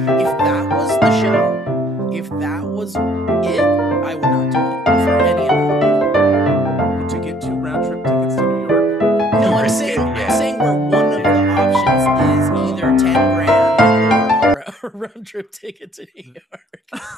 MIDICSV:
0, 0, Header, 1, 2, 480
1, 0, Start_track
1, 0, Key_signature, -1, "major"
1, 0, Tempo, 318979
1, 575, Time_signature, 4, 2, 24, 8
1, 12115, Key_signature, 0, "major"
1, 21881, End_track
2, 0, Start_track
2, 0, Title_t, "Grand piano"
2, 0, Program_c, 0, 0
2, 0, Control_c, 0, 64, 127
2, 109, Note_on_c, 0, 52, 40
2, 109, Note_on_c, 0, 76, 94
2, 111, Control_c, 0, 64, 0
2, 122, Note_on_c, 0, 58, 40
2, 124, Note_on_c, 0, 60, 48
2, 129, Note_on_c, 0, 67, 74
2, 369, Note_off_c, 0, 52, 0
2, 379, Note_off_c, 0, 58, 0
2, 379, Note_off_c, 0, 67, 0
2, 380, Note_off_c, 0, 60, 0
2, 380, Note_on_c, 0, 79, 68
2, 388, Note_off_c, 0, 76, 0
2, 400, Note_on_c, 0, 70, 65
2, 572, Note_off_c, 0, 70, 0
2, 575, Note_off_c, 0, 79, 0
2, 585, Note_on_c, 0, 43, 71
2, 591, Note_on_c, 0, 81, 89
2, 611, Note_on_c, 0, 72, 75
2, 832, Control_c, 0, 64, 127
2, 990, Note_off_c, 0, 43, 0
2, 1042, Note_off_c, 0, 72, 0
2, 1063, Note_on_c, 0, 79, 80
2, 1065, Note_off_c, 0, 81, 0
2, 1066, Note_on_c, 0, 52, 53
2, 1067, Note_on_c, 0, 58, 57
2, 1072, Control_c, 0, 64, 0
2, 1077, Note_on_c, 0, 70, 67
2, 1078, Note_on_c, 0, 60, 58
2, 1328, Note_off_c, 0, 52, 0
2, 1329, Note_off_c, 0, 58, 0
2, 1334, Note_off_c, 0, 70, 0
2, 1337, Note_off_c, 0, 60, 0
2, 1342, Note_on_c, 0, 76, 88
2, 1346, Note_off_c, 0, 79, 0
2, 1353, Note_on_c, 0, 67, 56
2, 1529, Note_off_c, 0, 67, 0
2, 1530, Note_on_c, 0, 45, 96
2, 1532, Note_on_c, 0, 77, 103
2, 1537, Note_off_c, 0, 76, 0
2, 1546, Note_on_c, 0, 69, 79
2, 1799, Control_c, 0, 64, 127
2, 1809, Note_off_c, 0, 69, 0
2, 1815, Note_on_c, 0, 76, 75
2, 1822, Note_off_c, 0, 77, 0
2, 1839, Note_on_c, 0, 67, 60
2, 1942, Note_off_c, 0, 45, 0
2, 2009, Note_on_c, 0, 74, 82
2, 2012, Note_on_c, 0, 53, 49
2, 2014, Note_off_c, 0, 67, 0
2, 2014, Note_off_c, 0, 76, 0
2, 2022, Note_on_c, 0, 60, 55
2, 2023, Note_on_c, 0, 57, 46
2, 2033, Control_c, 0, 64, 0
2, 2035, Note_on_c, 0, 65, 61
2, 2279, Note_off_c, 0, 53, 0
2, 2286, Note_off_c, 0, 60, 0
2, 2287, Note_off_c, 0, 57, 0
2, 2475, Note_off_c, 0, 65, 0
2, 2496, Note_off_c, 0, 74, 0
2, 2502, Note_on_c, 0, 76, 61
2, 2505, Note_on_c, 0, 48, 63
2, 2522, Note_on_c, 0, 67, 45
2, 2532, Note_on_c, 0, 64, 41
2, 2758, Control_c, 0, 64, 127
2, 2788, Note_off_c, 0, 64, 0
2, 2912, Note_off_c, 0, 48, 0
2, 2984, Note_on_c, 0, 55, 46
2, 2994, Note_on_c, 0, 60, 50
2, 2998, Control_c, 0, 64, 0
2, 3248, Note_off_c, 0, 55, 0
2, 3255, Note_off_c, 0, 60, 0
2, 3472, Note_on_c, 0, 43, 66
2, 3877, Note_off_c, 0, 43, 0
2, 3895, Note_off_c, 0, 67, 0
2, 3946, Note_off_c, 0, 76, 0
2, 3948, Note_on_c, 0, 55, 43
2, 3948, Note_on_c, 0, 60, 45
2, 4212, Note_off_c, 0, 55, 0
2, 4212, Note_off_c, 0, 60, 0
2, 4438, Note_on_c, 0, 77, 73
2, 4439, Note_on_c, 0, 41, 64
2, 4461, Note_on_c, 0, 69, 61
2, 4468, Note_on_c, 0, 57, 43
2, 4674, Control_c, 0, 64, 127
2, 4721, Note_off_c, 0, 57, 0
2, 4842, Note_off_c, 0, 41, 0
2, 4892, Note_off_c, 0, 69, 0
2, 4913, Note_off_c, 0, 77, 0
2, 4928, Control_c, 0, 64, 0
2, 4930, Note_on_c, 0, 57, 47
2, 4931, Note_on_c, 0, 76, 76
2, 4933, Note_on_c, 0, 53, 44
2, 4941, Note_on_c, 0, 60, 45
2, 4943, Note_on_c, 0, 67, 67
2, 5188, Note_off_c, 0, 57, 0
2, 5191, Note_off_c, 0, 53, 0
2, 5192, Note_off_c, 0, 67, 0
2, 5196, Note_off_c, 0, 60, 0
2, 5206, Note_off_c, 0, 76, 0
2, 5208, Note_on_c, 0, 72, 65
2, 5224, Note_on_c, 0, 64, 57
2, 5385, Note_on_c, 0, 43, 72
2, 5388, Note_on_c, 0, 74, 94
2, 5391, Note_off_c, 0, 64, 0
2, 5395, Note_off_c, 0, 72, 0
2, 5412, Note_on_c, 0, 65, 62
2, 5645, Control_c, 0, 64, 127
2, 5668, Note_off_c, 0, 65, 0
2, 5675, Note_off_c, 0, 74, 0
2, 5695, Note_on_c, 0, 70, 62
2, 5717, Note_on_c, 0, 62, 46
2, 5795, Note_off_c, 0, 43, 0
2, 5878, Note_off_c, 0, 62, 0
2, 5879, Note_off_c, 0, 70, 0
2, 5882, Note_on_c, 0, 52, 41
2, 5884, Control_c, 0, 64, 0
2, 5884, Note_on_c, 0, 72, 76
2, 5894, Note_on_c, 0, 58, 44
2, 5900, Note_on_c, 0, 60, 49
2, 5905, Note_on_c, 0, 64, 53
2, 6143, Note_off_c, 0, 52, 0
2, 6151, Note_off_c, 0, 58, 0
2, 6156, Note_off_c, 0, 60, 0
2, 6336, Note_off_c, 0, 64, 0
2, 6357, Note_off_c, 0, 72, 0
2, 6361, Note_on_c, 0, 48, 77
2, 6369, Note_on_c, 0, 81, 93
2, 6383, Note_on_c, 0, 72, 65
2, 6387, Note_on_c, 0, 64, 46
2, 6609, Control_c, 0, 64, 127
2, 6642, Note_off_c, 0, 64, 0
2, 6765, Note_off_c, 0, 48, 0
2, 6815, Note_off_c, 0, 72, 0
2, 6840, Note_off_c, 0, 81, 0
2, 6840, Note_on_c, 0, 52, 51
2, 6840, Note_on_c, 0, 79, 90
2, 6845, Control_c, 0, 64, 0
2, 6845, Note_on_c, 0, 58, 49
2, 6853, Note_on_c, 0, 60, 52
2, 6860, Note_on_c, 0, 70, 65
2, 7102, Note_off_c, 0, 52, 0
2, 7106, Note_off_c, 0, 58, 0
2, 7112, Note_off_c, 0, 60, 0
2, 7293, Note_off_c, 0, 70, 0
2, 7315, Note_on_c, 0, 77, 99
2, 7316, Note_off_c, 0, 79, 0
2, 7322, Note_on_c, 0, 41, 87
2, 7334, Note_on_c, 0, 69, 84
2, 7348, Note_on_c, 0, 57, 63
2, 7557, Control_c, 0, 64, 127
2, 7590, Note_off_c, 0, 69, 0
2, 7600, Note_off_c, 0, 77, 0
2, 7603, Note_off_c, 0, 57, 0
2, 7629, Note_on_c, 0, 74, 80
2, 7641, Note_on_c, 0, 65, 61
2, 7726, Note_off_c, 0, 41, 0
2, 7802, Note_off_c, 0, 65, 0
2, 7808, Note_off_c, 0, 74, 0
2, 7811, Note_on_c, 0, 57, 50
2, 7812, Note_on_c, 0, 53, 54
2, 7814, Control_c, 0, 64, 0
2, 7818, Note_on_c, 0, 72, 98
2, 7824, Note_on_c, 0, 60, 51
2, 7826, Note_on_c, 0, 65, 65
2, 8070, Note_off_c, 0, 57, 0
2, 8071, Note_off_c, 0, 53, 0
2, 8077, Note_off_c, 0, 65, 0
2, 8079, Note_off_c, 0, 60, 0
2, 8083, Note_on_c, 0, 76, 76
2, 8091, Note_off_c, 0, 72, 0
2, 8101, Note_on_c, 0, 67, 57
2, 8265, Note_on_c, 0, 78, 96
2, 8271, Note_off_c, 0, 67, 0
2, 8272, Note_on_c, 0, 50, 69
2, 8275, Note_off_c, 0, 76, 0
2, 8293, Note_on_c, 0, 69, 68
2, 8299, Note_on_c, 0, 66, 51
2, 8528, Control_c, 0, 64, 127
2, 8550, Note_off_c, 0, 69, 0
2, 8555, Note_off_c, 0, 78, 0
2, 8556, Note_off_c, 0, 66, 0
2, 8560, Note_on_c, 0, 74, 69
2, 8585, Note_on_c, 0, 66, 58
2, 8681, Note_off_c, 0, 50, 0
2, 8748, Note_on_c, 0, 76, 99
2, 8753, Note_off_c, 0, 66, 0
2, 8754, Note_off_c, 0, 74, 0
2, 8755, Note_on_c, 0, 57, 41
2, 8758, Note_on_c, 0, 60, 53
2, 8758, Note_on_c, 0, 62, 55
2, 8767, Note_on_c, 0, 67, 73
2, 8769, Control_c, 0, 64, 0
2, 9019, Note_off_c, 0, 57, 0
2, 9021, Note_off_c, 0, 60, 0
2, 9021, Note_off_c, 0, 62, 0
2, 9027, Note_off_c, 0, 67, 0
2, 9037, Note_off_c, 0, 76, 0
2, 9046, Note_on_c, 0, 72, 85
2, 9072, Note_on_c, 0, 64, 62
2, 9237, Note_off_c, 0, 72, 0
2, 9238, Note_off_c, 0, 64, 0
2, 9241, Note_on_c, 0, 55, 50
2, 9242, Note_on_c, 0, 43, 91
2, 9245, Note_on_c, 0, 74, 99
2, 9253, Note_on_c, 0, 58, 57
2, 9255, Note_on_c, 0, 67, 71
2, 9256, Note_on_c, 0, 62, 54
2, 9481, Control_c, 0, 64, 127
2, 9503, Note_off_c, 0, 55, 0
2, 9511, Note_off_c, 0, 67, 0
2, 9514, Note_off_c, 0, 62, 0
2, 9523, Note_off_c, 0, 58, 0
2, 9526, Note_off_c, 0, 74, 0
2, 9526, Note_on_c, 0, 77, 68
2, 9543, Note_on_c, 0, 69, 52
2, 9647, Note_off_c, 0, 43, 0
2, 9713, Note_off_c, 0, 69, 0
2, 9717, Note_off_c, 0, 77, 0
2, 9721, Note_on_c, 0, 55, 40
2, 9722, Note_on_c, 0, 76, 86
2, 9729, Note_on_c, 0, 48, 69
2, 9731, Note_on_c, 0, 58, 33
2, 9736, Control_c, 0, 64, 0
2, 9741, Note_on_c, 0, 60, 44
2, 9746, Note_on_c, 0, 67, 57
2, 9748, Note_on_c, 0, 64, 46
2, 9959, Control_c, 0, 64, 127
2, 9983, Note_off_c, 0, 55, 0
2, 9991, Note_off_c, 0, 58, 0
2, 9997, Note_off_c, 0, 67, 0
2, 9998, Note_off_c, 0, 60, 0
2, 10003, Note_off_c, 0, 64, 0
2, 10005, Note_off_c, 0, 76, 0
2, 10014, Note_on_c, 0, 79, 60
2, 10037, Note_on_c, 0, 70, 50
2, 10131, Note_off_c, 0, 48, 0
2, 10200, Note_off_c, 0, 70, 0
2, 10201, Note_off_c, 0, 79, 0
2, 10212, Note_on_c, 0, 41, 70
2, 10214, Note_on_c, 0, 77, 70
2, 10217, Control_c, 0, 64, 0
2, 10225, Note_on_c, 0, 69, 54
2, 10246, Note_on_c, 0, 57, 43
2, 10442, Control_c, 0, 64, 127
2, 10496, Note_off_c, 0, 57, 0
2, 10613, Note_off_c, 0, 41, 0
2, 10696, Control_c, 0, 64, 0
2, 10701, Note_on_c, 0, 53, 36
2, 10702, Note_on_c, 0, 57, 38
2, 10713, Note_on_c, 0, 60, 41
2, 10958, Note_off_c, 0, 53, 0
2, 10959, Note_off_c, 0, 57, 0
2, 10967, Note_off_c, 0, 60, 0
2, 11170, Note_on_c, 0, 36, 60
2, 11572, Note_off_c, 0, 36, 0
2, 11629, Note_off_c, 0, 77, 0
2, 11646, Note_off_c, 0, 69, 0
2, 11651, Note_on_c, 0, 77, 64
2, 11654, Note_on_c, 0, 53, 34
2, 11655, Note_on_c, 0, 57, 35
2, 11658, Note_on_c, 0, 60, 41
2, 11669, Note_on_c, 0, 69, 52
2, 11673, Note_on_c, 0, 72, 54
2, 11913, Note_off_c, 0, 53, 0
2, 11913, Note_off_c, 0, 57, 0
2, 11916, Note_off_c, 0, 60, 0
2, 12100, Note_off_c, 0, 69, 0
2, 12102, Note_off_c, 0, 72, 0
2, 12106, Note_on_c, 0, 48, 72
2, 12110, Note_on_c, 0, 76, 77
2, 12123, Note_off_c, 0, 77, 0
2, 12124, Note_on_c, 0, 72, 57
2, 12129, Note_on_c, 0, 67, 58
2, 12366, Control_c, 0, 64, 127
2, 12518, Note_off_c, 0, 48, 0
2, 12566, Note_off_c, 0, 72, 0
2, 12569, Note_off_c, 0, 67, 0
2, 12592, Note_off_c, 0, 76, 0
2, 12600, Note_on_c, 0, 55, 50
2, 12602, Note_on_c, 0, 60, 48
2, 12606, Note_on_c, 0, 72, 87
2, 12614, Control_c, 0, 64, 0
2, 12618, Note_on_c, 0, 64, 64
2, 12624, Note_on_c, 0, 67, 60
2, 12862, Note_off_c, 0, 55, 0
2, 12864, Note_off_c, 0, 60, 0
2, 13053, Note_off_c, 0, 64, 0
2, 13057, Note_off_c, 0, 67, 0
2, 13076, Note_on_c, 0, 52, 88
2, 13078, Note_on_c, 0, 74, 80
2, 13080, Note_off_c, 0, 72, 0
2, 13090, Note_on_c, 0, 71, 65
2, 13097, Note_on_c, 0, 68, 64
2, 13322, Control_c, 0, 64, 127
2, 13483, Note_off_c, 0, 52, 0
2, 13529, Note_off_c, 0, 71, 0
2, 13533, Note_off_c, 0, 68, 0
2, 13546, Note_on_c, 0, 76, 86
2, 13555, Note_on_c, 0, 56, 46
2, 13556, Note_off_c, 0, 74, 0
2, 13558, Note_on_c, 0, 59, 49
2, 13562, Note_on_c, 0, 64, 49
2, 13574, Note_on_c, 0, 68, 69
2, 13575, Note_on_c, 0, 71, 62
2, 13576, Control_c, 0, 64, 0
2, 13818, Note_off_c, 0, 56, 0
2, 13821, Note_off_c, 0, 59, 0
2, 13824, Note_off_c, 0, 64, 0
2, 13830, Note_off_c, 0, 68, 0
2, 13831, Note_off_c, 0, 71, 0
2, 13836, Note_off_c, 0, 76, 0
2, 13836, Note_on_c, 0, 80, 78
2, 14026, Note_on_c, 0, 45, 76
2, 14026, Note_on_c, 0, 76, 83
2, 14032, Note_off_c, 0, 80, 0
2, 14043, Note_on_c, 0, 69, 60
2, 14045, Note_on_c, 0, 72, 71
2, 14285, Control_c, 0, 64, 127
2, 14304, Note_off_c, 0, 69, 0
2, 14305, Note_off_c, 0, 72, 0
2, 14315, Note_off_c, 0, 76, 0
2, 14320, Note_on_c, 0, 81, 79
2, 14338, Note_on_c, 0, 76, 58
2, 14345, Note_on_c, 0, 72, 60
2, 14437, Note_off_c, 0, 45, 0
2, 14530, Note_on_c, 0, 57, 52
2, 14532, Control_c, 0, 64, 0
2, 14543, Note_on_c, 0, 60, 48
2, 14543, Note_on_c, 0, 64, 59
2, 14789, Note_off_c, 0, 57, 0
2, 14798, Note_off_c, 0, 60, 0
2, 14799, Note_off_c, 0, 64, 0
2, 14998, Note_on_c, 0, 40, 83
2, 15227, Note_off_c, 0, 76, 0
2, 15231, Note_off_c, 0, 72, 0
2, 15278, Note_off_c, 0, 81, 0
2, 15403, Note_off_c, 0, 40, 0
2, 15473, Note_on_c, 0, 79, 85
2, 15477, Note_on_c, 0, 57, 49
2, 15478, Note_on_c, 0, 60, 48
2, 15490, Note_on_c, 0, 72, 68
2, 15492, Note_on_c, 0, 76, 70
2, 15493, Note_on_c, 0, 64, 59
2, 15739, Note_off_c, 0, 57, 0
2, 15740, Note_off_c, 0, 60, 0
2, 15751, Note_off_c, 0, 64, 0
2, 15927, Note_off_c, 0, 72, 0
2, 15928, Note_off_c, 0, 76, 0
2, 15946, Note_on_c, 0, 50, 75
2, 15951, Note_off_c, 0, 79, 0
2, 15952, Note_on_c, 0, 78, 76
2, 15966, Note_on_c, 0, 74, 52
2, 15973, Note_on_c, 0, 72, 54
2, 16203, Control_c, 0, 64, 127
2, 16356, Note_off_c, 0, 50, 0
2, 16404, Note_off_c, 0, 74, 0
2, 16408, Note_off_c, 0, 72, 0
2, 16430, Note_on_c, 0, 57, 50
2, 16431, Note_off_c, 0, 78, 0
2, 16437, Note_on_c, 0, 60, 47
2, 16440, Note_on_c, 0, 74, 93
2, 16446, Note_on_c, 0, 66, 66
2, 16448, Control_c, 0, 64, 0
2, 16449, Note_on_c, 0, 62, 54
2, 16458, Note_on_c, 0, 69, 65
2, 16693, Note_off_c, 0, 57, 0
2, 16698, Note_off_c, 0, 60, 0
2, 16708, Note_off_c, 0, 62, 0
2, 16884, Note_off_c, 0, 66, 0
2, 16890, Note_off_c, 0, 69, 0
2, 16914, Note_off_c, 0, 74, 0
2, 16920, Note_on_c, 0, 43, 98
2, 16921, Note_on_c, 0, 77, 92
2, 16937, Note_on_c, 0, 74, 74
2, 16945, Note_on_c, 0, 71, 72
2, 17158, Control_c, 0, 64, 127
2, 17322, Note_off_c, 0, 43, 0
2, 17369, Note_off_c, 0, 74, 0
2, 17374, Note_off_c, 0, 71, 0
2, 17394, Note_off_c, 0, 77, 0
2, 17402, Note_on_c, 0, 55, 49
2, 17405, Note_on_c, 0, 79, 98
2, 17407, Control_c, 0, 64, 0
2, 17409, Note_on_c, 0, 59, 50
2, 17415, Note_on_c, 0, 62, 59
2, 17420, Note_on_c, 0, 71, 67
2, 17424, Note_on_c, 0, 74, 67
2, 17662, Note_off_c, 0, 55, 0
2, 17666, Note_off_c, 0, 59, 0
2, 17670, Note_off_c, 0, 71, 0
2, 17671, Note_off_c, 0, 62, 0
2, 17673, Note_off_c, 0, 74, 0
2, 17677, Note_on_c, 0, 83, 87
2, 17682, Note_off_c, 0, 79, 0
2, 17848, Note_on_c, 0, 36, 76
2, 17851, Note_on_c, 0, 48, 74
2, 17856, Note_on_c, 0, 79, 108
2, 17869, Note_off_c, 0, 83, 0
2, 17871, Note_on_c, 0, 72, 71
2, 17872, Note_on_c, 0, 76, 72
2, 18110, Control_c, 0, 64, 127
2, 18134, Note_off_c, 0, 72, 0
2, 18135, Note_off_c, 0, 76, 0
2, 18141, Note_off_c, 0, 79, 0
2, 18147, Note_on_c, 0, 84, 84
2, 18162, Note_on_c, 0, 76, 68
2, 18164, Note_on_c, 0, 79, 69
2, 18239, Note_off_c, 0, 36, 0
2, 18240, Note_off_c, 0, 48, 0
2, 18340, Note_on_c, 0, 31, 83
2, 18346, Note_on_c, 0, 43, 92
2, 18369, Control_c, 0, 64, 0
2, 18726, Note_off_c, 0, 31, 0
2, 18729, Note_off_c, 0, 43, 0
2, 18813, Note_on_c, 0, 64, 55
2, 18816, Note_on_c, 0, 60, 59
2, 18819, Note_on_c, 0, 55, 59
2, 19055, Note_off_c, 0, 76, 0
2, 19056, Note_off_c, 0, 79, 0
2, 19080, Note_off_c, 0, 64, 0
2, 19082, Note_off_c, 0, 60, 0
2, 19084, Note_off_c, 0, 55, 0
2, 19108, Note_off_c, 0, 84, 0
2, 19300, Note_on_c, 0, 36, 87
2, 19300, Note_on_c, 0, 48, 79
2, 19684, Note_off_c, 0, 36, 0
2, 19685, Note_off_c, 0, 48, 0
2, 19779, Note_on_c, 0, 43, 86
2, 19787, Note_on_c, 0, 79, 101
2, 19795, Note_on_c, 0, 72, 82
2, 19798, Note_on_c, 0, 76, 76
2, 20028, Control_c, 0, 64, 127
2, 20188, Note_off_c, 0, 43, 0
2, 20235, Note_off_c, 0, 72, 0
2, 20237, Note_off_c, 0, 76, 0
2, 20264, Note_off_c, 0, 79, 0
2, 20273, Note_on_c, 0, 58, 59
2, 20275, Note_on_c, 0, 76, 117
2, 20283, Control_c, 0, 64, 0
2, 20284, Note_on_c, 0, 60, 62
2, 20285, Note_on_c, 0, 72, 85
2, 20287, Note_on_c, 0, 64, 62
2, 20289, Note_on_c, 0, 70, 84
2, 20533, Note_off_c, 0, 58, 0
2, 20541, Note_off_c, 0, 60, 0
2, 20543, Note_off_c, 0, 64, 0
2, 20720, Note_off_c, 0, 72, 0
2, 20721, Note_off_c, 0, 70, 0
2, 20744, Note_on_c, 0, 77, 121
2, 20747, Note_off_c, 0, 76, 0
2, 20748, Note_on_c, 0, 45, 107
2, 20756, Note_on_c, 0, 72, 88
2, 20764, Note_on_c, 0, 69, 93
2, 20990, Control_c, 0, 64, 127
2, 21152, Note_off_c, 0, 45, 0
2, 21194, Note_off_c, 0, 72, 0
2, 21198, Note_off_c, 0, 69, 0
2, 21221, Note_off_c, 0, 77, 0
2, 21229, Note_on_c, 0, 57, 55
2, 21232, Note_on_c, 0, 79, 116
2, 21234, Note_on_c, 0, 60, 62
2, 21239, Control_c, 0, 64, 0
2, 21246, Note_on_c, 0, 65, 60
2, 21490, Note_off_c, 0, 57, 0
2, 21494, Note_off_c, 0, 60, 0
2, 21502, Note_off_c, 0, 65, 0
2, 21511, Note_off_c, 0, 79, 0
2, 21511, Note_on_c, 0, 81, 108
2, 21699, Note_on_c, 0, 43, 99
2, 21701, Note_off_c, 0, 81, 0
2, 21706, Note_on_c, 0, 77, 105
2, 21725, Note_on_c, 0, 71, 70
2, 21725, Note_on_c, 0, 74, 78
2, 21881, Note_off_c, 0, 43, 0
2, 21881, Note_off_c, 0, 71, 0
2, 21881, Note_off_c, 0, 74, 0
2, 21881, Note_off_c, 0, 77, 0
2, 21881, End_track
0, 0, End_of_file